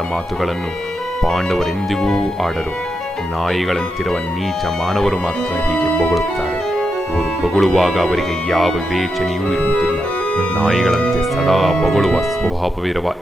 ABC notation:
X:1
M:4/4
L:1/16
Q:1/4=96
K:E
V:1 name="Violin"
f g ^a b4- b c' b a g4- g | f2 g2 ^a2 b c' d' c' b a g2 f g | b8 a2 g2 a4 | b4 c'4 b4 e'4 |
d'8 c'4 b4 |]
V:2 name="Violin"
z2 F G ^A2 B2 c2 d2 c B2 G | ^A B2 c G2 A2 B2 c2 d4 | B c d e4- e f e d c4- c | B2 c2 d2 e f g f e d c2 B c |
B4 d2 e f e4 e4 |]
V:3 name="Viola"
z16 | z16 | z2 B, C D2 E2 F2 G2 F E2 C | D E2 F C2 D2 E2 F2 G4 |
F G ^A B4- B c B A G4- G |]
V:4 name="Cello" clef=bass
z16 | z16 | z16 | z16 |
z2 F,, G,, ^A,,2 B,,2 C,2 D,2 C, B,,2 G,, |]